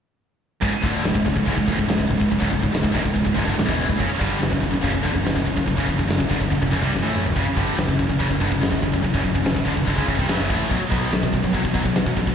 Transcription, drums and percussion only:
0.62 kick loud
0.62 crash medium
0.84 kick loud
0.84 crash medium
1.05 snare loud
1.05 crash medium
1.15 kick loud
1.26 kick medium
1.26 crash medium
1.37 kick medium
1.47 kick medium
1.47 crash medium
1.58 kick medium
1.68 kick medium
1.68 crash medium
1.79 kick medium
1.89 snare loud
1.89 crash medium
2.00 kick medium
2.11 kick medium
2.11 crash medium
2.21 kick medium
2.32 kick medium
2.32 crash medium
2.42 kick medium
2.53 kick medium
2.53 crash medium
2.63 kick medium
2.74 snare loud
2.74 crash medium
2.84 kick medium
2.95 kick medium
2.95 crash medium
3.05 kick medium
3.16 kick medium
3.16 crash medium
3.26 kick medium
3.37 kick medium
3.37 crash medium
3.47 kick medium
3.59 snare loud
3.59 crash medium
3.69 kick loud
3.79 crash medium
3.90 kick medium
4.00 kick medium
4.00 crash medium
4.21 kick loud
4.21 crash medium
4.43 snare loud
4.43 crash medium
4.53 kick loud
4.63 kick medium
4.63 crash medium
4.74 kick medium
4.84 kick medium
4.84 crash medium
4.95 kick medium
5.05 kick medium
5.05 crash medium
5.16 kick medium
5.26 snare loud
5.26 crash medium
5.37 kick medium
5.47 kick medium
5.47 crash medium
5.57 kick medium
5.68 kick medium
5.68 crash medium
5.78 kick loud
5.89 kick medium
5.89 crash medium
5.99 kick medium
6.10 snare loud
6.10 crash medium
6.20 kick medium
6.31 kick medium
6.31 crash medium
6.42 kick medium
6.52 kick medium
6.52 crash medium
6.63 kick medium
6.73 kick medium
6.73 crash medium
6.95 snare medium
7.16 mid tom medium
7.26 floor tom medium
7.36 kick medium
7.36 crash medium
7.57 kick loud
7.57 crash medium
7.78 snare loud
7.78 crash medium
7.89 kick loud
7.99 kick medium
7.99 crash medium
8.10 kick medium
8.20 kick medium
8.20 crash medium
8.31 kick medium
8.41 kick medium
8.41 crash medium
8.52 kick medium
8.63 snare loud
8.63 crash medium
8.73 kick medium
8.83 kick medium
8.83 crash medium
8.94 kick medium
9.04 kick medium
9.04 crash medium
9.15 kick medium
9.25 kick medium
9.25 crash medium
9.35 kick medium
9.46 snare loud
9.46 crash medium
9.56 kick loud
9.67 kick medium
9.67 crash medium
9.77 kick medium
9.88 kick medium
9.88 crash medium
9.98 kick medium
10.09 kick medium
10.09 crash medium
10.19 kick medium
10.29 snare loud
10.29 crash medium
10.50 kick loud
10.50 crash medium
10.71 kick loud
10.71 crash medium
10.92 kick loud
10.92 crash medium
11.12 snare loud
11.12 crash medium
11.23 kick medium
11.34 kick medium
11.34 crash medium
11.44 kick medium
11.54 kick medium
11.54 crash medium
11.65 kick medium
11.75 kick medium
11.75 crash medium
11.86 kick medium
11.95 snare loud
11.95 crash medium
12.06 kick medium
12.17 kick medium
12.17 crash medium
12.27 kick medium

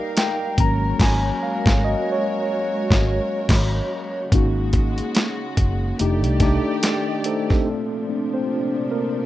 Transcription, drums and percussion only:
0.17 snare loud
0.17 closed hi-hat loud
0.58 kick loud
0.58 closed hi-hat medium
1.00 kick loud
1.00 snare loud
1.00 crash medium
1.66 kick loud
1.66 snare loud
2.91 kick loud
2.91 snare loud
3.49 kick loud
3.49 snare loud
3.49 crash medium
4.32 kick loud
4.32 closed hi-hat medium
4.73 kick medium
4.73 closed hi-hat medium
4.98 closed hi-hat soft
5.15 snare loud
5.15 closed hi-hat medium
5.57 kick medium
5.57 closed hi-hat medium
5.99 closed hi-hat medium
6.24 closed hi-hat soft
6.40 kick medium
6.40 snare soft
6.40 closed hi-hat medium
6.83 snare loud
6.83 closed hi-hat loud
7.24 closed hi-hat medium
7.50 kick medium
7.50 snare soft

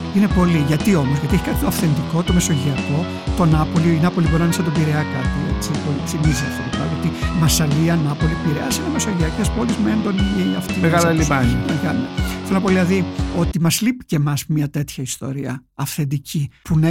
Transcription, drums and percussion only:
0.18 snare soft
0.31 kick loud
0.31 open hi-hat medium
0.80 snare loud
0.80 open hi-hat medium
1.30 kick loud
1.30 open hi-hat medium
1.54 kick medium
1.79 snare loud
1.79 open hi-hat medium
2.16 snare soft
2.28 kick loud
2.28 open hi-hat medium
2.78 snare loud
2.78 open hi-hat medium
3.27 kick loud
3.27 open hi-hat medium
3.52 kick loud
3.76 snare loud
3.76 open hi-hat medium
4.01 snare soft
4.14 snare soft
4.26 kick loud
4.26 open hi-hat medium
4.75 snare loud
4.75 open hi-hat medium
5.25 kick loud
5.25 open hi-hat medium
5.50 kick medium
5.74 snare loud
5.74 open hi-hat medium
5.99 snare soft
6.24 kick loud
6.24 crash loud
6.73 snare loud
6.73 open hi-hat medium
7.22 kick medium
7.22 open hi-hat medium
7.47 kick loud
7.71 snare loud
7.71 open hi-hat medium
8.10 snare soft
8.21 kick loud
8.21 open hi-hat medium
8.71 snare loud
8.71 open hi-hat medium
9.20 kick loud
9.20 open hi-hat medium
9.45 kick loud
9.69 snare loud
9.69 open hi-hat medium
9.95 snare soft
10.19 kick loud
10.19 open hi-hat medium
10.69 snare loud
10.69 open hi-hat medium
11.19 kick medium
11.19 open hi-hat medium
11.44 kick loud
11.69 snare loud
11.69 open hi-hat medium
12.18 kick loud
12.18 open hi-hat medium
12.68 snare loud
12.68 open hi-hat medium
13.19 kick medium
13.19 open hi-hat medium
13.44 kick medium

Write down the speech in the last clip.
Είναι πολύ. Γιατί όμως, γιατί έχει κάτι το αυθεντικό, το μεσογειακό, το Νάπολη. Η Νάπολη μπορεί να είναι σαν τον Πειραιά κάτι, έτσι, πολύ, θυμίζει αυτό το πράγμα. Γιατί Μασαλία, Νάπολη, Πειραιάς είναι μεσογειακές πόλεις με έντονη αυτή Μεγάλα μέσα τους. λιμάνια. Αλγάνια. Θέλω να πω δηλαδή ότι μας λείπει και εμάς μια τέτοια ιστορία αυθεντική που να